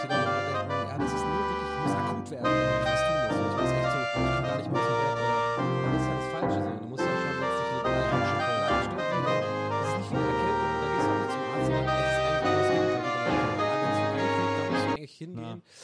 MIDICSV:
0, 0, Header, 1, 6, 480
1, 0, Start_track
1, 0, Key_signature, -3, "minor"
1, 0, Tempo, 574163
1, 106, Time_signature, 4, 2, 24, 8
1, 4426, Tempo, 569260
1, 12574, End_track
2, 0, Start_track
2, 0, Title_t, "Bandoneon"
2, 0, Program_c, 0, 23
2, 80, Note_on_c, 0, 79, 94
2, 88, Note_on_c, 0, 74, 64
2, 195, Note_off_c, 0, 74, 0
2, 204, Note_off_c, 0, 79, 0
2, 208, Note_on_c, 0, 74, 53
2, 213, Note_on_c, 0, 77, 72
2, 440, Note_off_c, 0, 74, 0
2, 443, Note_off_c, 0, 77, 0
2, 450, Note_on_c, 0, 72, 55
2, 451, Note_on_c, 0, 75, 66
2, 508, Note_off_c, 0, 72, 0
2, 509, Note_off_c, 0, 75, 0
2, 579, Note_on_c, 0, 71, 52
2, 579, Note_on_c, 0, 74, 69
2, 689, Note_off_c, 0, 71, 0
2, 689, Note_off_c, 0, 74, 0
2, 832, Note_on_c, 0, 67, 49
2, 835, Note_on_c, 0, 71, 58
2, 1758, Note_off_c, 0, 67, 0
2, 1759, Note_off_c, 0, 71, 0
2, 2039, Note_on_c, 0, 72, 61
2, 2042, Note_on_c, 0, 75, 84
2, 2367, Note_off_c, 0, 75, 0
2, 2370, Note_off_c, 0, 72, 0
2, 2379, Note_on_c, 0, 75, 61
2, 2387, Note_on_c, 0, 79, 82
2, 2720, Note_off_c, 0, 75, 0
2, 2749, Note_on_c, 0, 70, 55
2, 2752, Note_on_c, 0, 74, 63
2, 2760, Note_off_c, 0, 79, 0
2, 2974, Note_off_c, 0, 70, 0
2, 2983, Note_on_c, 0, 75, 74
2, 2988, Note_on_c, 0, 72, 61
2, 2999, Note_off_c, 0, 74, 0
2, 3207, Note_on_c, 0, 77, 79
2, 3212, Note_off_c, 0, 72, 0
2, 3218, Note_on_c, 0, 74, 55
2, 3234, Note_off_c, 0, 75, 0
2, 3664, Note_off_c, 0, 77, 0
2, 3669, Note_off_c, 0, 74, 0
2, 3706, Note_on_c, 0, 75, 62
2, 3708, Note_on_c, 0, 72, 52
2, 3814, Note_off_c, 0, 75, 0
2, 3816, Note_off_c, 0, 72, 0
2, 3962, Note_on_c, 0, 74, 85
2, 3971, Note_on_c, 0, 70, 64
2, 4289, Note_off_c, 0, 74, 0
2, 4293, Note_off_c, 0, 70, 0
2, 4305, Note_on_c, 0, 74, 82
2, 4314, Note_on_c, 0, 70, 56
2, 4645, Note_off_c, 0, 70, 0
2, 4666, Note_on_c, 0, 72, 63
2, 4667, Note_on_c, 0, 67, 50
2, 4676, Note_off_c, 0, 74, 0
2, 5349, Note_off_c, 0, 72, 0
2, 5350, Note_off_c, 0, 67, 0
2, 5846, Note_on_c, 0, 72, 79
2, 5854, Note_on_c, 0, 69, 56
2, 6190, Note_off_c, 0, 69, 0
2, 6211, Note_on_c, 0, 74, 67
2, 6218, Note_on_c, 0, 70, 61
2, 6222, Note_off_c, 0, 72, 0
2, 6547, Note_off_c, 0, 74, 0
2, 6550, Note_off_c, 0, 70, 0
2, 6572, Note_on_c, 0, 75, 70
2, 6580, Note_on_c, 0, 72, 57
2, 6796, Note_off_c, 0, 75, 0
2, 6797, Note_on_c, 0, 77, 66
2, 6800, Note_off_c, 0, 72, 0
2, 6803, Note_on_c, 0, 74, 54
2, 7031, Note_off_c, 0, 74, 0
2, 7036, Note_on_c, 0, 79, 74
2, 7047, Note_on_c, 0, 75, 59
2, 7052, Note_off_c, 0, 77, 0
2, 7273, Note_on_c, 0, 74, 52
2, 7274, Note_off_c, 0, 75, 0
2, 7274, Note_on_c, 0, 77, 77
2, 7293, Note_off_c, 0, 79, 0
2, 7386, Note_off_c, 0, 74, 0
2, 7387, Note_off_c, 0, 77, 0
2, 7530, Note_on_c, 0, 72, 50
2, 7532, Note_on_c, 0, 75, 64
2, 7640, Note_on_c, 0, 74, 61
2, 7644, Note_off_c, 0, 72, 0
2, 7645, Note_off_c, 0, 75, 0
2, 7651, Note_on_c, 0, 71, 50
2, 7759, Note_off_c, 0, 74, 0
2, 7765, Note_off_c, 0, 71, 0
2, 7767, Note_on_c, 0, 75, 81
2, 7772, Note_on_c, 0, 72, 65
2, 7879, Note_off_c, 0, 72, 0
2, 7883, Note_off_c, 0, 75, 0
2, 7891, Note_on_c, 0, 72, 61
2, 7896, Note_on_c, 0, 68, 46
2, 8120, Note_off_c, 0, 68, 0
2, 8141, Note_off_c, 0, 72, 0
2, 8142, Note_on_c, 0, 70, 53
2, 8147, Note_on_c, 0, 74, 60
2, 8248, Note_on_c, 0, 72, 66
2, 8251, Note_off_c, 0, 70, 0
2, 8253, Note_off_c, 0, 74, 0
2, 8258, Note_on_c, 0, 68, 50
2, 8358, Note_off_c, 0, 72, 0
2, 8365, Note_off_c, 0, 68, 0
2, 8508, Note_on_c, 0, 70, 73
2, 8519, Note_on_c, 0, 67, 56
2, 9439, Note_off_c, 0, 67, 0
2, 9474, Note_on_c, 0, 72, 59
2, 9481, Note_on_c, 0, 67, 49
2, 9497, Note_off_c, 0, 70, 0
2, 9806, Note_off_c, 0, 72, 0
2, 9810, Note_off_c, 0, 67, 0
2, 9851, Note_on_c, 0, 72, 49
2, 9853, Note_on_c, 0, 75, 60
2, 9900, Note_off_c, 0, 72, 0
2, 9901, Note_off_c, 0, 75, 0
2, 9969, Note_on_c, 0, 79, 82
2, 9972, Note_on_c, 0, 75, 61
2, 10408, Note_off_c, 0, 79, 0
2, 10409, Note_off_c, 0, 75, 0
2, 10453, Note_on_c, 0, 78, 75
2, 10461, Note_on_c, 0, 75, 60
2, 10894, Note_off_c, 0, 75, 0
2, 10936, Note_off_c, 0, 78, 0
2, 10947, Note_on_c, 0, 77, 66
2, 10953, Note_on_c, 0, 74, 63
2, 11380, Note_off_c, 0, 74, 0
2, 11413, Note_on_c, 0, 68, 56
2, 11416, Note_on_c, 0, 75, 69
2, 11423, Note_off_c, 0, 77, 0
2, 11849, Note_off_c, 0, 68, 0
2, 11850, Note_off_c, 0, 75, 0
2, 11910, Note_on_c, 0, 73, 78
2, 11919, Note_on_c, 0, 70, 62
2, 12333, Note_off_c, 0, 73, 0
2, 12338, Note_off_c, 0, 70, 0
2, 12384, Note_on_c, 0, 68, 60
2, 12385, Note_on_c, 0, 72, 69
2, 12476, Note_off_c, 0, 68, 0
2, 12477, Note_off_c, 0, 72, 0
2, 12501, Note_on_c, 0, 70, 54
2, 12501, Note_on_c, 0, 73, 72
2, 12546, Note_off_c, 0, 70, 0
2, 12546, Note_off_c, 0, 73, 0
2, 12574, End_track
3, 0, Start_track
3, 0, Title_t, "String section"
3, 0, Program_c, 1, 48
3, 9693, Note_on_c, 1, 60, 59
3, 9700, Note_on_c, 1, 63, 57
3, 9701, Note_on_c, 1, 67, 76
3, 10388, Note_off_c, 1, 60, 0
3, 10391, Note_off_c, 1, 63, 0
3, 10392, Note_off_c, 1, 67, 0
3, 10420, Note_on_c, 1, 63, 61
3, 10422, Note_on_c, 1, 67, 68
3, 10424, Note_on_c, 1, 60, 62
3, 10627, Note_off_c, 1, 63, 0
3, 10628, Note_off_c, 1, 67, 0
3, 10629, Note_off_c, 1, 60, 0
3, 10661, Note_on_c, 1, 60, 56
3, 10668, Note_on_c, 1, 66, 50
3, 10671, Note_on_c, 1, 68, 59
3, 10867, Note_off_c, 1, 60, 0
3, 10871, Note_off_c, 1, 66, 0
3, 10872, Note_off_c, 1, 68, 0
3, 11155, Note_on_c, 1, 60, 73
3, 11155, Note_on_c, 1, 68, 81
3, 11156, Note_on_c, 1, 66, 64
3, 11355, Note_off_c, 1, 60, 0
3, 11355, Note_off_c, 1, 66, 0
3, 11355, Note_off_c, 1, 68, 0
3, 11631, Note_on_c, 1, 63, 68
3, 11632, Note_on_c, 1, 61, 73
3, 11635, Note_on_c, 1, 68, 74
3, 12310, Note_off_c, 1, 61, 0
3, 12310, Note_off_c, 1, 63, 0
3, 12312, Note_off_c, 1, 68, 0
3, 12352, Note_on_c, 1, 61, 72
3, 12355, Note_on_c, 1, 63, 69
3, 12359, Note_on_c, 1, 68, 78
3, 12548, Note_off_c, 1, 61, 0
3, 12550, Note_off_c, 1, 63, 0
3, 12552, Note_off_c, 1, 68, 0
3, 12574, End_track
4, 0, Start_track
4, 0, Title_t, "Violin"
4, 0, Program_c, 2, 40
4, 9469, Note_on_c, 2, 60, 61
4, 9803, Note_off_c, 2, 60, 0
4, 9824, Note_on_c, 2, 63, 55
4, 9879, Note_off_c, 2, 63, 0
4, 9944, Note_on_c, 2, 67, 59
4, 10395, Note_off_c, 2, 67, 0
4, 10420, Note_on_c, 2, 66, 76
4, 10872, Note_off_c, 2, 66, 0
4, 10913, Note_on_c, 2, 65, 59
4, 11358, Note_off_c, 2, 65, 0
4, 11395, Note_on_c, 2, 63, 61
4, 11839, Note_off_c, 2, 63, 0
4, 11884, Note_on_c, 2, 61, 55
4, 12320, Note_off_c, 2, 61, 0
4, 12364, Note_on_c, 2, 60, 67
4, 12466, Note_off_c, 2, 60, 0
4, 12487, Note_on_c, 2, 61, 55
4, 12535, Note_off_c, 2, 61, 0
4, 12574, End_track
5, 0, Start_track
5, 0, Title_t, "Upright piano"
5, 0, Program_c, 3, 0
5, 91, Note_on_c, 3, 50, 56
5, 101, Note_on_c, 3, 55, 45
5, 106, Note_on_c, 3, 43, 60
5, 109, Note_on_c, 3, 31, 64
5, 115, Note_on_c, 3, 59, 51
5, 124, Note_on_c, 3, 67, 62
5, 784, Note_off_c, 3, 50, 0
5, 789, Note_off_c, 3, 55, 0
5, 791, Note_off_c, 3, 43, 0
5, 793, Note_off_c, 3, 31, 0
5, 796, Note_off_c, 3, 59, 0
5, 801, Note_off_c, 3, 67, 0
5, 806, Note_on_c, 3, 50, 52
5, 817, Note_on_c, 3, 55, 50
5, 818, Note_off_c, 3, 50, 0
5, 823, Note_on_c, 3, 38, 65
5, 823, Note_on_c, 3, 50, 60
5, 833, Note_on_c, 3, 59, 44
5, 837, Note_on_c, 3, 67, 54
5, 1508, Note_off_c, 3, 55, 0
5, 1511, Note_off_c, 3, 38, 0
5, 1511, Note_off_c, 3, 50, 0
5, 1515, Note_off_c, 3, 59, 0
5, 1518, Note_off_c, 3, 67, 0
5, 1540, Note_on_c, 3, 50, 63
5, 1544, Note_on_c, 3, 55, 57
5, 1545, Note_on_c, 3, 43, 69
5, 1546, Note_on_c, 3, 31, 76
5, 1546, Note_on_c, 3, 59, 54
5, 1549, Note_on_c, 3, 67, 70
5, 1746, Note_off_c, 3, 50, 0
5, 1748, Note_off_c, 3, 43, 0
5, 1748, Note_off_c, 3, 55, 0
5, 1749, Note_off_c, 3, 31, 0
5, 1749, Note_off_c, 3, 59, 0
5, 1751, Note_off_c, 3, 67, 0
5, 2010, Note_on_c, 3, 51, 45
5, 2021, Note_on_c, 3, 55, 51
5, 2024, Note_on_c, 3, 48, 53
5, 2027, Note_on_c, 3, 36, 54
5, 2031, Note_on_c, 3, 60, 47
5, 2044, Note_on_c, 3, 63, 55
5, 2706, Note_off_c, 3, 51, 0
5, 2711, Note_off_c, 3, 55, 0
5, 2713, Note_off_c, 3, 48, 0
5, 2714, Note_off_c, 3, 36, 0
5, 2716, Note_off_c, 3, 60, 0
5, 2723, Note_off_c, 3, 63, 0
5, 2756, Note_on_c, 3, 50, 57
5, 2758, Note_on_c, 3, 55, 48
5, 2760, Note_on_c, 3, 31, 59
5, 2760, Note_on_c, 3, 43, 63
5, 2764, Note_on_c, 3, 60, 47
5, 2765, Note_on_c, 3, 63, 57
5, 2955, Note_off_c, 3, 50, 0
5, 2957, Note_off_c, 3, 31, 0
5, 2957, Note_off_c, 3, 55, 0
5, 2958, Note_off_c, 3, 43, 0
5, 2959, Note_off_c, 3, 60, 0
5, 2960, Note_off_c, 3, 63, 0
5, 2987, Note_on_c, 3, 48, 71
5, 2988, Note_on_c, 3, 57, 55
5, 2990, Note_on_c, 3, 53, 58
5, 2991, Note_on_c, 3, 36, 68
5, 2995, Note_on_c, 3, 65, 66
5, 3191, Note_off_c, 3, 57, 0
5, 3192, Note_off_c, 3, 53, 0
5, 3193, Note_off_c, 3, 36, 0
5, 3193, Note_off_c, 3, 48, 0
5, 3195, Note_off_c, 3, 65, 0
5, 3474, Note_on_c, 3, 48, 76
5, 3476, Note_on_c, 3, 53, 59
5, 3477, Note_on_c, 3, 36, 70
5, 3480, Note_on_c, 3, 57, 64
5, 3480, Note_on_c, 3, 65, 69
5, 3674, Note_off_c, 3, 53, 0
5, 3675, Note_off_c, 3, 36, 0
5, 3676, Note_off_c, 3, 48, 0
5, 3676, Note_off_c, 3, 57, 0
5, 3676, Note_off_c, 3, 65, 0
5, 3772, Note_on_c, 3, 31, 38
5, 3826, Note_on_c, 3, 32, 49
5, 3830, Note_off_c, 3, 31, 0
5, 3887, Note_off_c, 3, 32, 0
5, 3891, Note_on_c, 3, 33, 59
5, 3929, Note_on_c, 3, 50, 55
5, 3944, Note_on_c, 3, 53, 45
5, 3946, Note_on_c, 3, 46, 65
5, 3947, Note_on_c, 3, 34, 62
5, 3949, Note_off_c, 3, 33, 0
5, 3958, Note_on_c, 3, 58, 51
5, 3964, Note_on_c, 3, 65, 60
5, 4620, Note_off_c, 3, 50, 0
5, 4628, Note_off_c, 3, 53, 0
5, 4629, Note_off_c, 3, 34, 0
5, 4629, Note_off_c, 3, 46, 0
5, 4635, Note_off_c, 3, 58, 0
5, 4638, Note_off_c, 3, 65, 0
5, 4659, Note_on_c, 3, 50, 55
5, 4661, Note_on_c, 3, 53, 48
5, 4662, Note_on_c, 3, 41, 65
5, 4665, Note_on_c, 3, 29, 60
5, 4665, Note_on_c, 3, 58, 48
5, 4670, Note_on_c, 3, 65, 64
5, 4864, Note_off_c, 3, 50, 0
5, 4865, Note_off_c, 3, 41, 0
5, 4865, Note_off_c, 3, 53, 0
5, 4867, Note_off_c, 3, 29, 0
5, 4867, Note_off_c, 3, 58, 0
5, 4870, Note_off_c, 3, 65, 0
5, 4896, Note_on_c, 3, 36, 80
5, 4897, Note_on_c, 3, 55, 65
5, 4899, Note_on_c, 3, 60, 60
5, 4902, Note_on_c, 3, 48, 74
5, 4902, Note_on_c, 3, 51, 66
5, 4904, Note_on_c, 3, 67, 68
5, 5102, Note_off_c, 3, 36, 0
5, 5102, Note_off_c, 3, 55, 0
5, 5103, Note_off_c, 3, 60, 0
5, 5105, Note_off_c, 3, 48, 0
5, 5105, Note_off_c, 3, 51, 0
5, 5106, Note_off_c, 3, 67, 0
5, 5373, Note_on_c, 3, 51, 74
5, 5374, Note_on_c, 3, 55, 61
5, 5374, Note_on_c, 3, 60, 64
5, 5377, Note_on_c, 3, 31, 78
5, 5377, Note_on_c, 3, 43, 86
5, 5381, Note_on_c, 3, 67, 78
5, 5578, Note_off_c, 3, 51, 0
5, 5578, Note_off_c, 3, 55, 0
5, 5578, Note_off_c, 3, 60, 0
5, 5580, Note_off_c, 3, 31, 0
5, 5580, Note_off_c, 3, 43, 0
5, 5582, Note_off_c, 3, 67, 0
5, 5844, Note_on_c, 3, 53, 67
5, 5852, Note_on_c, 3, 55, 51
5, 5857, Note_on_c, 3, 41, 65
5, 5868, Note_on_c, 3, 60, 50
5, 5877, Note_on_c, 3, 67, 66
5, 6536, Note_off_c, 3, 55, 0
5, 6539, Note_off_c, 3, 41, 0
5, 6539, Note_off_c, 3, 53, 0
5, 6544, Note_off_c, 3, 60, 0
5, 6549, Note_off_c, 3, 67, 0
5, 6573, Note_on_c, 3, 53, 52
5, 6575, Note_on_c, 3, 57, 59
5, 6576, Note_on_c, 3, 36, 65
5, 6577, Note_on_c, 3, 48, 70
5, 6577, Note_on_c, 3, 67, 66
5, 6578, Note_on_c, 3, 60, 51
5, 6775, Note_off_c, 3, 53, 0
5, 6776, Note_off_c, 3, 36, 0
5, 6776, Note_off_c, 3, 57, 0
5, 6777, Note_off_c, 3, 48, 0
5, 6777, Note_off_c, 3, 60, 0
5, 6777, Note_off_c, 3, 67, 0
5, 6803, Note_on_c, 3, 53, 67
5, 6803, Note_on_c, 3, 59, 59
5, 6806, Note_on_c, 3, 31, 85
5, 6807, Note_on_c, 3, 62, 59
5, 6809, Note_on_c, 3, 43, 82
5, 6812, Note_on_c, 3, 67, 77
5, 7009, Note_off_c, 3, 53, 0
5, 7009, Note_off_c, 3, 59, 0
5, 7011, Note_off_c, 3, 31, 0
5, 7012, Note_off_c, 3, 43, 0
5, 7012, Note_off_c, 3, 62, 0
5, 7013, Note_off_c, 3, 67, 0
5, 7290, Note_on_c, 3, 53, 69
5, 7294, Note_on_c, 3, 67, 82
5, 7296, Note_on_c, 3, 38, 76
5, 7296, Note_on_c, 3, 62, 66
5, 7297, Note_on_c, 3, 50, 84
5, 7298, Note_on_c, 3, 59, 61
5, 7494, Note_off_c, 3, 53, 0
5, 7496, Note_off_c, 3, 67, 0
5, 7497, Note_off_c, 3, 38, 0
5, 7497, Note_off_c, 3, 62, 0
5, 7498, Note_off_c, 3, 50, 0
5, 7498, Note_off_c, 3, 59, 0
5, 7597, Note_on_c, 3, 29, 41
5, 7656, Note_off_c, 3, 29, 0
5, 7658, Note_on_c, 3, 30, 52
5, 7716, Note_on_c, 3, 31, 56
5, 7717, Note_off_c, 3, 30, 0
5, 7766, Note_on_c, 3, 51, 49
5, 7776, Note_off_c, 3, 31, 0
5, 7778, Note_on_c, 3, 58, 48
5, 7781, Note_on_c, 3, 32, 61
5, 7784, Note_on_c, 3, 44, 65
5, 7791, Note_on_c, 3, 60, 50
5, 7799, Note_on_c, 3, 68, 57
5, 8456, Note_off_c, 3, 51, 0
5, 8462, Note_off_c, 3, 58, 0
5, 8463, Note_off_c, 3, 32, 0
5, 8465, Note_off_c, 3, 44, 0
5, 8469, Note_off_c, 3, 60, 0
5, 8472, Note_off_c, 3, 68, 0
5, 8476, Note_on_c, 3, 51, 54
5, 8490, Note_on_c, 3, 58, 52
5, 8494, Note_on_c, 3, 27, 70
5, 8495, Note_on_c, 3, 39, 58
5, 8500, Note_on_c, 3, 60, 51
5, 8513, Note_on_c, 3, 56, 54
5, 9173, Note_off_c, 3, 51, 0
5, 9180, Note_off_c, 3, 58, 0
5, 9182, Note_off_c, 3, 27, 0
5, 9183, Note_off_c, 3, 39, 0
5, 9185, Note_off_c, 3, 60, 0
5, 9192, Note_off_c, 3, 56, 0
5, 9218, Note_on_c, 3, 44, 76
5, 9218, Note_on_c, 3, 51, 60
5, 9220, Note_on_c, 3, 32, 81
5, 9220, Note_on_c, 3, 58, 59
5, 9223, Note_on_c, 3, 60, 61
5, 9223, Note_on_c, 3, 68, 72
5, 9422, Note_off_c, 3, 44, 0
5, 9422, Note_off_c, 3, 51, 0
5, 9423, Note_off_c, 3, 32, 0
5, 9423, Note_off_c, 3, 58, 0
5, 9425, Note_off_c, 3, 60, 0
5, 9425, Note_off_c, 3, 68, 0
5, 9695, Note_on_c, 3, 51, 53
5, 9704, Note_on_c, 3, 55, 44
5, 9707, Note_on_c, 3, 48, 65
5, 9709, Note_on_c, 3, 36, 61
5, 9714, Note_on_c, 3, 60, 43
5, 9725, Note_on_c, 3, 67, 56
5, 10389, Note_off_c, 3, 51, 0
5, 10393, Note_off_c, 3, 55, 0
5, 10395, Note_off_c, 3, 48, 0
5, 10396, Note_off_c, 3, 36, 0
5, 10398, Note_off_c, 3, 60, 0
5, 10403, Note_off_c, 3, 67, 0
5, 10429, Note_on_c, 3, 55, 49
5, 10430, Note_on_c, 3, 51, 53
5, 10432, Note_on_c, 3, 67, 53
5, 10433, Note_on_c, 3, 31, 63
5, 10434, Note_on_c, 3, 60, 47
5, 10437, Note_on_c, 3, 43, 65
5, 10632, Note_off_c, 3, 51, 0
5, 10632, Note_off_c, 3, 55, 0
5, 10633, Note_off_c, 3, 67, 0
5, 10634, Note_off_c, 3, 31, 0
5, 10634, Note_off_c, 3, 60, 0
5, 10636, Note_off_c, 3, 43, 0
5, 10657, Note_on_c, 3, 32, 71
5, 10658, Note_on_c, 3, 44, 82
5, 10660, Note_on_c, 3, 56, 59
5, 10662, Note_on_c, 3, 51, 63
5, 10663, Note_on_c, 3, 60, 55
5, 10663, Note_on_c, 3, 66, 66
5, 10865, Note_off_c, 3, 32, 0
5, 10866, Note_off_c, 3, 44, 0
5, 10867, Note_off_c, 3, 56, 0
5, 10868, Note_off_c, 3, 51, 0
5, 10869, Note_off_c, 3, 60, 0
5, 10869, Note_off_c, 3, 66, 0
5, 11137, Note_on_c, 3, 56, 63
5, 11139, Note_on_c, 3, 27, 84
5, 11139, Note_on_c, 3, 51, 66
5, 11142, Note_on_c, 3, 39, 77
5, 11143, Note_on_c, 3, 60, 65
5, 11145, Note_on_c, 3, 66, 81
5, 11346, Note_off_c, 3, 56, 0
5, 11347, Note_off_c, 3, 27, 0
5, 11347, Note_off_c, 3, 51, 0
5, 11348, Note_off_c, 3, 39, 0
5, 11349, Note_off_c, 3, 60, 0
5, 11349, Note_off_c, 3, 66, 0
5, 11609, Note_on_c, 3, 51, 54
5, 11624, Note_on_c, 3, 56, 53
5, 11628, Note_on_c, 3, 44, 59
5, 11632, Note_on_c, 3, 32, 61
5, 11634, Note_on_c, 3, 61, 46
5, 11648, Note_on_c, 3, 68, 63
5, 12299, Note_off_c, 3, 51, 0
5, 12306, Note_off_c, 3, 56, 0
5, 12308, Note_off_c, 3, 44, 0
5, 12310, Note_off_c, 3, 32, 0
5, 12311, Note_off_c, 3, 61, 0
5, 12318, Note_off_c, 3, 68, 0
5, 12346, Note_on_c, 3, 51, 57
5, 12349, Note_on_c, 3, 56, 57
5, 12351, Note_on_c, 3, 44, 64
5, 12352, Note_on_c, 3, 32, 64
5, 12354, Note_on_c, 3, 61, 53
5, 12355, Note_on_c, 3, 68, 65
5, 12545, Note_off_c, 3, 51, 0
5, 12547, Note_off_c, 3, 56, 0
5, 12548, Note_off_c, 3, 32, 0
5, 12548, Note_off_c, 3, 44, 0
5, 12549, Note_off_c, 3, 61, 0
5, 12550, Note_off_c, 3, 68, 0
5, 12574, End_track
6, 0, Start_track
6, 0, Title_t, "Double bass"
6, 0, Program_c, 4, 43
6, 104, Note_on_c, 4, 31, 76
6, 791, Note_off_c, 4, 31, 0
6, 817, Note_on_c, 4, 38, 78
6, 1507, Note_off_c, 4, 38, 0
6, 1538, Note_on_c, 4, 31, 82
6, 1745, Note_off_c, 4, 31, 0
6, 2015, Note_on_c, 4, 36, 69
6, 2708, Note_off_c, 4, 36, 0
6, 2742, Note_on_c, 4, 31, 78
6, 2948, Note_off_c, 4, 31, 0
6, 2976, Note_on_c, 4, 36, 60
6, 3185, Note_off_c, 4, 36, 0
6, 3461, Note_on_c, 4, 36, 83
6, 3667, Note_off_c, 4, 36, 0
6, 3709, Note_on_c, 4, 32, 53
6, 3933, Note_off_c, 4, 32, 0
6, 3938, Note_on_c, 4, 34, 70
6, 4625, Note_off_c, 4, 34, 0
6, 4655, Note_on_c, 4, 29, 84
6, 4862, Note_off_c, 4, 29, 0
6, 4897, Note_on_c, 4, 36, 66
6, 5102, Note_off_c, 4, 36, 0
6, 5376, Note_on_c, 4, 31, 83
6, 5579, Note_off_c, 4, 31, 0
6, 5853, Note_on_c, 4, 41, 73
6, 6537, Note_off_c, 4, 41, 0
6, 6567, Note_on_c, 4, 36, 87
6, 6771, Note_off_c, 4, 36, 0
6, 6803, Note_on_c, 4, 31, 77
6, 7009, Note_off_c, 4, 31, 0
6, 7276, Note_on_c, 4, 38, 83
6, 7487, Note_off_c, 4, 38, 0
6, 7514, Note_on_c, 4, 30, 54
6, 7748, Note_off_c, 4, 30, 0
6, 7753, Note_on_c, 4, 32, 80
6, 8449, Note_off_c, 4, 32, 0
6, 8476, Note_on_c, 4, 39, 75
6, 9173, Note_off_c, 4, 39, 0
6, 9213, Note_on_c, 4, 32, 72
6, 9420, Note_off_c, 4, 32, 0
6, 9695, Note_on_c, 4, 36, 70
6, 10389, Note_off_c, 4, 36, 0
6, 10409, Note_on_c, 4, 31, 76
6, 10621, Note_off_c, 4, 31, 0
6, 10658, Note_on_c, 4, 32, 66
6, 10866, Note_off_c, 4, 32, 0
6, 11143, Note_on_c, 4, 39, 84
6, 11349, Note_off_c, 4, 39, 0
6, 11631, Note_on_c, 4, 32, 81
6, 12310, Note_off_c, 4, 32, 0
6, 12349, Note_on_c, 4, 32, 77
6, 12547, Note_off_c, 4, 32, 0
6, 12574, End_track
0, 0, End_of_file